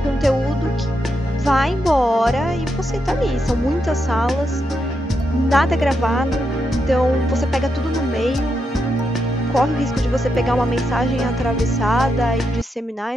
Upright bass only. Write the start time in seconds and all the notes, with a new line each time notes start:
Already playing: F1
0.24 A#1
2.26 F1
3.48 D#2
5.10 D#2
6.32 A#1
6.72 D#2
8.75 A#1
9.97 A#1
11.59 A#1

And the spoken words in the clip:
conteúdo que vai embora e você tá ali. São muitas salas, nada gravado, então você pega tudo no meio, corre o risco de você pegar uma mensagem atravessada e disseminar